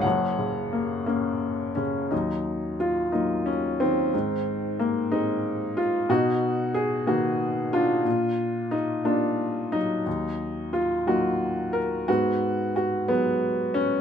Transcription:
<<
  \new Staff \with { instrumentName = "Upright piano" } { \time 6/8 \key fis \major \tempo 4. = 60 fis''4. ais4 cis'8 | \key ees \minor ees'4 f'8 ees'8 des'8 c'8~ | c'4 bes8 ees'4 f'8 | fis'4 aes'8 fis'4 f'8~ |
f'4 ees'8 d'4 ees'8~ | ees'4 f'8 ges'4 bes'8 | ges'4 ges'8 ces'4 des'8 | }
  \new Staff \with { instrumentName = "Upright piano" } { \clef bass \time 6/8 \key fis \major << { cis''2~ cis''8 r8 | \key ees \minor ges4. r4 ees8~ | ees4 r2 | dis'4. r4 d'8~ |
d'4 r4. ges8~ | ges4 r2 | ces'4. r4. | } \\ { <fis,, fis,>8 cis8 ais8 cis'4 cis8 | ees,4. <ges bes>4. | aes,4. <aes c'>4. | b,4. <dis ais b>4. |
bes,4. <bes f' d''>4. | ees,4. <ges bes ees'>4. | aes,4. <ges aes>4. | } >> }
>>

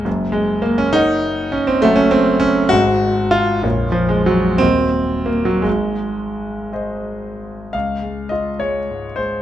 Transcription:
\new Staff \with { instrumentName = "Grand piano" } { \time 6/8 \key des \major \tempo 4. = 66 << { <ges,, ges,>4. <bes' des'' ges''>4. | <ges,, ges, a' des'' ges''>4. <aes,, aes, aes' c'' ees''>4. | <bes,,, bes,, f' bes' des''>4. <ees,, ees, ges' bes' ees''>4. | <aes,, aes,>4. <aes' c'' ees''>4. |
des,8 aes8 f'8 aes8 aes,8 aes8 | } \\ { r8 aes8 bes16 des'16 ees'4 des'16 c'16 | a16 des'16 c'8 des'8 ges'4 f'8 | r8 f16 aes16 ges8 c'4 bes16 ges16 | aes4. r4. |
f''4 ees''8 des''4 c''8 | } >> }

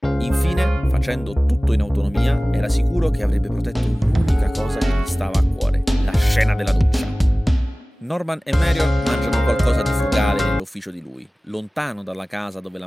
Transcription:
<<
  \new Staff \with { instrumentName = "Analog synth lead" } { \time 4/4 \key des \major \tempo 4 = 113 r1 | r1 | r1 | r1 |
r4. bes'16 c''16 ees''8. des''16 c''8. r16 | }
  \new Staff \with { instrumentName = "Tine electric piano" } { \time 4/4 \key des \major <des' aes' c'' f''>1 | <des' aes' bes' f''>1 | <des' aes' a' ges''>2.~ <des' aes' a' ges''>8 <ees' aes' c'' f'' ges''>8~ | <ees' aes' c'' f'' ges''>2 r2 |
<des' aes' c'' f''>8 <des' aes' c'' f''>8 <des' aes' c'' f''>8 <des' aes' c'' f''>8 <des' aes' c'' f''>8 <des' aes' c'' f''>8 <des' aes' c'' f''>8 <des' aes' c'' f''>8 | }
  \new Staff \with { instrumentName = "Tine electric piano" } { \clef bass \time 4/4 \key des \major des4. r2 r8 | bes,4. r2 r8 | r2. r8 aes,8~ | aes,4 r2. |
des4. r2 r8 | }
  \new Staff \with { instrumentName = "Horn section" } { \time 4/4 \key des \major r8 <f' aes' c''>16 <des' f' aes'>16 <f des' f'>8 r2 r8 | r1 | r8 <des' ges' a'>16 <a des' aes'>16 <a des' ges'>8 r2 r8 | r1 |
r1 | }
  \new Staff \with { instrumentName = "Analog synth bass" } { \clef bass \time 4/4 \key des \major des,8 des,8 des,8 c,8 des,8 des,8 des,8 des,8 | bes,,8 bes,,8 bes,,8 aes,,8 bes,,8 bes,,8 bes,,8 bes,,8 | ges,,8 ges,,8 ges,,8 f,,8 ges,,8 ges,,8 ges,,8 aes,,8~ | aes,,8 aes,,8 aes,,8 aes,,8 r2 |
des,8 des,8 des,8 des,8 des,8 c,8 c,8 a,,8 | }
  \new DrumStaff \with { instrumentName = "Drums" } \drummode { \time 4/4 r4 r4 r4 r4 | r4 r4 r4 sn8 toml16 tomfh16 | <hh bd>8 hh8 <hh sn>8 hh8 <hh bd>8 hh8 <hh sn>8 <hh bd>8 | hh8 hh16 bd16 <hh sn>8 <hh bd>8 <bd sn>4 r4 |
<cymc hh bd>8 hh8 <hh sn>8 hh8 <hh bd>8 hh8 <hh sn>8 hh8 | }
>>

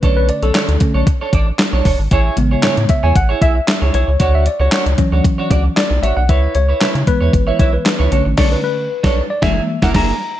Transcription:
<<
  \new Staff \with { instrumentName = "Tine electric piano" } { \time 4/4 \key b \dorian \tempo 4 = 115 b'16 b'16 d''16 a'4 r2 r16 | r4 cis''8 e''16 gis''16 fis''8 e''4 cis''8~ | cis''16 e''16 d''16 cis''4 r4 r16 d''8 e''16 fis''16 | e''8 cis''4 b'8. e''16 cis''16 b'4 r16 |
d''16 b'16 b'4~ b'16 d''16 e''8. fis''16 ais''4 | }
  \new Staff \with { instrumentName = "Tine electric piano" } { \clef bass \time 4/4 \key b \dorian <d a cis'>4. <d a cis'>8 r2 | r8 <cis gis b>4. r2 | r4. <e fis cis'>4. r4 | r4. <e gis b>2 <d a cis'>8~ |
<d a cis'>4 r4 <e gis ais>8 r4. | }
  \new Staff \with { instrumentName = "Clean electric guitar" } { \time 4/4 \key b \dorian <d' a' cis''>8 r16 <d' a' cis''>16 <d' a' cis''>16 r8 <d' a' cis''>16 r16 <d' a' cis''>16 <d' a' d''>16 r8 <d' a' cis''>16 <d' a' cis''>16 r16 | <e' gis' cis''>8 r16 <e' gis' cis''>16 <e' gis' cis''>16 r8 <e' gis' cis''>16 r16 <e' gis' cis''>16 <e' gis' e''>16 r8 <e' gis' cis''>16 <e' gis' cis''>16 r16 | <d' fis' cis''>8 r16 <d' fis' cis''>16 <d' fis' cis''>16 r8 <d' fis' cis''>16 r16 <d' fis' cis''>16 <d' fis' d''>16 r8. <d' fis' cis''>16 r16 | <e' b' cis''>8 r16 <e' b' cis''>16 <e' b' cis''>16 r8 <e' b' cis''>16 r16 <e' b' cis''>16 <e' b' e''>16 r8 <e' b' cis''>16 <d' a' cis''>16 r16 |
<d' a' cis''>8 r8. <d' a' cis''>8 r16 <ais e' gis'>8 r16 <ais e' ais'>16 <ais e' gis'>8 r8 | }
  \new Staff \with { instrumentName = "Analog synth bass" } { \clef bass \time 4/4 \key b \dorian b,,8. b,,16 r16 d,16 r16 b,,16 r8 a,,8 r16 b,,16 fis,,16 gis,,16 | a,,8 a,,8 a,16 a,16 r16 e,16 a,,8 b,,8 r16 cis,16 b,,16 cis,16 | d,8. cis,16 r16 cis,16 r16 d,16 r8 cis,8 r16 b,,16 a,,16 b,,16 | cis,8 cis,8 cis16 cis16 r16 e,16 gis,,8 b,,8 r16 cis,16 b,,16 a,,16 |
b,,8 r8. b,,8 r16 fis,,8 r16 fis,,16 fis,,8 r8 | }
  \new DrumStaff \with { instrumentName = "Drums" } \drummode { \time 4/4 <hh bd>8 hh16 hh16 <hc hh sn>16 hh16 <hh bd>8 <hh bd>8 <hh bd>8 <hc hh sn>8 <hho bd>8 | <hh bd>8 hh8 <hc hh sn>16 hh16 <hh bd>8 <hh bd>8 <hh bd>8 <hc hh sn>8 hh8 | <hh bd>8 hh8 <hc hh sn>16 hh16 <hh bd>8 <hh bd>8 <hh bd>8 <hc hh sn>8 hh8 | <hh bd>8 hh8 <hc hh sn>16 hh16 <hh bd>8 <hh bd>8 <hh bd>8 <hc hh sn>8 hh8 |
<cymc bd sn>4 r16 <bd sn>8. <bd sn>8. <bd sn>16 <cymc bd sn>4 | }
>>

